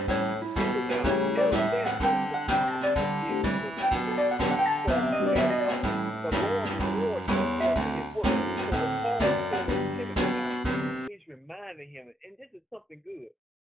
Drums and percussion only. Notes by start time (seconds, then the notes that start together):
0.08 brush sweep, kick, snare
0.56 kick, snare, hi-hat pedal
0.89 snare
1.04 brush sweep, kick, snare
1.52 kick, snare, hi-hat pedal
1.85 snare
2.00 brush sweep, kick, snare
2.48 kick, snare, hi-hat pedal
2.81 snare
2.96 brush sweep, kick, snare
3.44 kick, snare, hi-hat pedal
3.76 snare
3.91 brush sweep, kick, snare
4.39 kick, snare, hi-hat pedal
4.87 brush sweep, kick, snare
5.35 kick, snare, hi-hat pedal
5.68 snare
5.83 brush sweep, kick, snare
6.31 kick, snare, hi-hat pedal
6.64 snare
6.79 brush sweep, kick, snare
7.28 kick, snare, hi-hat pedal
7.61 snare
7.76 brush sweep, kick, snare
8.23 kick, snare, hi-hat pedal
8.56 snare
8.72 brush sweep, kick, snare
9.20 kick, snare, hi-hat pedal
9.53 snare
9.68 brush sweep, kick, snare
10.16 kick, snare, hi-hat pedal
10.49 snare
10.64 brush sweep, kick, snare